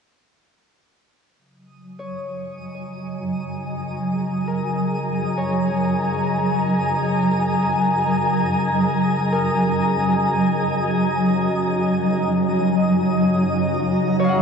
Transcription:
1.36 synth drone C#3 F#3, ambient pad F#3, synth texture D#6
1.49 ambient pad D#5 G#5
1.99 harp C#5
2.16 ambient pad A#5
4.48 harp A#4
5.38 harp C#5
9.33 harp A#4
13.35 synth texture A#5
13.78 ambient pad C#6
14.19 harp C#5
14.24 harp F5
14.29 harp F#5

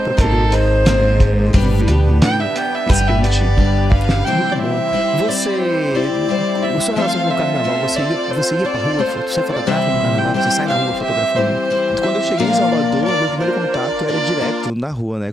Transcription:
Already playing: clean electric guitar G#3 C4 D#4, accordion A#3 C4 D#4 C5, twelve-string acoustic guitar D#4 G#4 C5, fiddle C5
0.17 fingered electric bass G#1, twelve-string acoustic guitar A#3 D#4 C5, fiddle A4, clean electric guitar A#4, kick, closed hi-hat
0.51 clean electric guitar D#4, twelve-string acoustic guitar D#4 G#4 C5, fiddle C5, closed hi-hat
0.85 twelve-string acoustic guitar A#3 D#4 G#4 C5, clean electric guitar C4, snare, closed hi-hat
1.20 clean electric guitar G#3, kick, closed hi-hat
1.53 fingered electric bass G1, twelve-string acoustic guitar G3 D4 G4 B4, clean electric guitar G3, accordion B3 D4 G4 B4, kick, closed hi-hat
1.87 fingered electric bass D2, clean electric guitar G3, twelve-string acoustic guitar D4 G4 B4, closed hi-hat
2.21 clean electric guitar D4, fiddle G5, snare, closed hi-hat
2.40 fiddle E5
2.56 clean electric guitar B3, fiddle G5, closed hi-hat
2.75 fiddle E5
2.89 fingered electric bass G1, twelve-string acoustic guitar G3 D4 G4 B4, clean electric guitar B4, fiddle G5, kick, closed hi-hat
3.08 fiddle E5
3.23 clean electric guitar B3, twelve-string acoustic guitar D4 G4 B4, fiddle D5, closed hi-hat
3.57 twelve-string acoustic guitar G3 D4 G4 B4, clean electric guitar D4, kick
3.90 clean electric guitar G3, twelve-string acoustic guitar G4 B4, fiddle F5, kick
3.94 twelve-string acoustic guitar D4
4.09 snare
4.23 twelve-string acoustic guitar C3 E3 G3 C4, accordion C4 E4 G4 C5, fiddle G5
4.28 twelve-string acoustic guitar E4 C5
4.52 fiddle D5
4.59 fiddle E5
4.93 twelve-string acoustic guitar G3 C4 E4 C5
5.28 twelve-string acoustic guitar G3 C4 E4 C5, fiddle D5
5.60 fiddle C5
5.95 twelve-string acoustic guitar G3 C4 E4 C5, fiddle D5
6.29 twelve-string acoustic guitar G3 C4 E4 C5
6.62 fiddle E5
6.95 twelve-string acoustic guitar F3 A3 C4 F4 C5, accordion C4 F4 A4 C5, fiddle F5
7.30 fiddle E5
7.64 twelve-string acoustic guitar A3 C4 F4 C5
7.96 twelve-string acoustic guitar C4 F4 C5, fiddle D5
8.31 fiddle C5
8.65 twelve-string acoustic guitar C4 F4 C5, fiddle D5
8.99 twelve-string acoustic guitar A3 C4 F4 C5, fiddle C5
9.34 fiddle C5
9.51 fiddle D5
9.67 twelve-string acoustic guitar C3 E3 G3 C4 E4 C5, accordion E3 C4 G4 C5, fiddle E5
10.18 fiddle G5
10.34 twelve-string acoustic guitar G3 C4 E4 C5, fiddle G5
10.68 twelve-string acoustic guitar G3 C4 C5, fiddle F5
11.02 fiddle E5
11.36 twelve-string acoustic guitar G3 C4 E4 C5, fiddle C5
11.70 twelve-string acoustic guitar G3 C4 E4 C5
12.04 fiddle E5
12.37 twelve-string acoustic guitar A#2 F3 A#3 D4 F4 A#4, accordion D4 F4 A#4 D5, fiddle F5
12.72 fiddle D5
13.04 twelve-string acoustic guitar A#3 D4 F4, fiddle D5
13.08 twelve-string acoustic guitar A#4
13.40 twelve-string acoustic guitar A#3 D4 F4 A#4, fiddle C5
13.74 fiddle D5
14.07 twelve-string acoustic guitar A#3 D4 F4 A#4, fiddle D5
14.41 twelve-string acoustic guitar A#3 D4 F4 A#4

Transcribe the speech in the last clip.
Para poder é, viver e, e se permitir. Muito bom. Você. A sua relação com o carnaval, você ia, você ia pra rua? Você fotografa no carnaval? Você sai na rua fotografando? Quando eu cheguei em Salvador, meu primeiro contato era direto na rua, né?